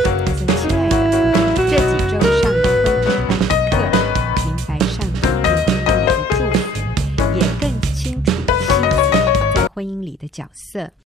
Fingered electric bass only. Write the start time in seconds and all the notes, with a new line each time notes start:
0.05 F#1
0.27 C#2
0.48 E1
0.70 F#1
0.91 G#1
1.24 A#1
1.35 A1
1.57 A#1
1.78 B1
1.99 F#1
2.21 C#2
2.43 A#1
2.64 B1
2.75 G#1
2.96 A#1
3.18 B1
3.28 A1
3.39 A#1
3.50 B1
3.72 F#1
3.92 G#1
4.16 A#1
4.37 B1
4.69 C#2
4.79 A#1
5.02 B1
5.24 C2
5.45 D#2
5.66 C2
5.89 G#1
6.21 muted fingered electric bass stroke
6.32 C2
6.75 G#1
6.86 A#1
6.97 C#2
7.18 G#1
7.39 A#1
7.62 B1
7.83 C#2
8.16 C#2
8.27 E1
8.49 F1
8.70 F#1
8.91 C#2
9.13 B1
9.35 G#1
9.56 F#1